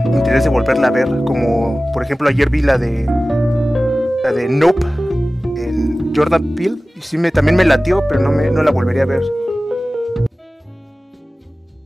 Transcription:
Already playing: vibraphone E5
0.04 upright bass B1, tine electric piano A3 C#4 E4 F#4 B4
0.13 tine electric piano C#5
0.72 tine electric piano A3 C#4 E4 F#4 B4
1.06 upright bass C#2
2.29 upright bass B1
2.41 upright bass B1
2.74 upright bass C2
3.08 tine electric piano A#3 D4 D#4 F4 F5
3.29 upright bass A#1, tine electric piano D5
3.75 tine electric piano C5
4.31 tine electric piano G#4
4.43 tine electric piano G4
4.76 upright bass D2, tine electric piano F4
4.98 tine electric piano G4
5.10 upright bass B1, tine electric piano F4
5.44 upright bass C2, tine electric piano F4
5.67 tine electric piano D#4
5.77 tine electric piano A#3 D4 D#4 F4
6.00 upright bass D#2
7.34 upright bass G1
7.46 tine electric piano A#3 D#4 F4 D5 D#5
7.91 tine electric piano D5
8.12 upright bass G#1, tine electric piano B3 C#4 F#4 A#4 C#5
8.47 tine electric piano B4
8.70 upright bass F#1
9.13 tine electric piano A#4
9.48 tine electric piano G#4
9.71 tine electric piano B4
9.94 tine electric piano A#4
10.16 upright bass A#1

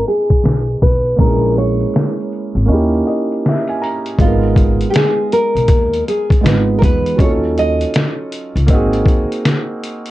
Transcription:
Already playing: felt piano B3 C#4 E4 G#4 D#5
0.08 nylon-string guitar G#4, closed hi-hat
0.30 kick, closed hi-hat
0.44 upright bass B1, snare, closed hi-hat
0.82 upright bass B1, nylon-string guitar B4, kick, closed hi-hat
1.06 closed hi-hat
1.16 upright bass A#1, felt piano G#3 A#3, nylon-string guitar A#4, kick, closed hi-hat
1.20 felt piano C#4 E4 G#4
1.58 nylon-string guitar C#5, closed hi-hat
1.81 closed hi-hat
1.94 snare, closed hi-hat
2.21 closed hi-hat
2.33 closed hi-hat
2.55 upright bass G#1, closed hi-hat
2.66 upright bass D#2, felt piano A#3 C#4 D#4, closed hi-hat
2.72 felt piano E4 G4
2.94 closed hi-hat
3.07 felt piano D#5, closed hi-hat
3.32 closed hi-hat
3.46 felt piano E5, snare, closed hi-hat
3.68 felt piano G#5, closed hi-hat
3.82 felt piano A#5, closed hi-hat
4.06 closed hi-hat
4.19 upright bass G#1, felt piano G#3 B3, nylon-string guitar F4, kick, closed hi-hat
4.23 felt piano D#4 F4
4.27 felt piano A#4
4.56 kick, closed hi-hat
4.81 closed hi-hat
4.90 nylon-string guitar G4, closed hi-hat
4.96 nylon-string guitar G#4, snare
5.32 nylon-string guitar A#4, closed hi-hat
5.55 upright bass B1, closed hi-hat
5.68 upright bass D#2, kick, closed hi-hat
5.94 closed hi-hat
6.08 nylon-string guitar G#4, closed hi-hat
6.30 kick, closed hi-hat
6.41 upright bass G#1, felt piano G#3 B3 D#4 F4
6.45 felt piano B4, snare, closed hi-hat
6.79 upright bass E2, nylon-string guitar A#4, kick
6.83 nylon-string guitar B4, closed hi-hat
7.06 closed hi-hat
7.16 upright bass D#2, felt piano F#3 C#4, kick
7.20 felt piano D#4 F4 A4, nylon-string guitar C#5, closed hi-hat
7.58 nylon-string guitar D#5, closed hi-hat
7.81 closed hi-hat
7.94 snare, closed hi-hat
8.32 closed hi-hat
8.56 upright bass C#2, closed hi-hat
8.66 upright bass G#1, felt piano A#3 C4 D#4, kick, closed hi-hat
8.72 felt piano F#4 G#4
8.93 closed hi-hat
9.06 kick, closed hi-hat
9.32 closed hi-hat
9.45 snare, closed hi-hat
9.84 closed hi-hat
10.06 closed hi-hat

